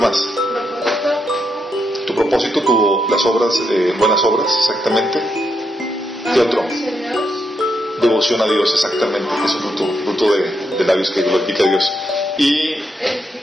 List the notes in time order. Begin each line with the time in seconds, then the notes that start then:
Already playing: D4 G4 D6
0.37 B4 E6
0.82 D5
1.27 B4 D6
1.72 G4
2.17 D4
2.64 G4 B5
3.09 C4 C6
3.55 E4
3.99 G4 B5
4.44 C5 A5
4.90 G4 G5
5.35 E4
5.80 C4
6.25 E4
6.70 D4
7.14 F#4 D6
7.59 A4 E6
8.02 D5
8.48 A4 D6
8.93 F#4
9.37 D4 D6
9.82 F#4
10.27 G4 G6
10.72 B4
11.19 D5
11.64 G5
12.09 D5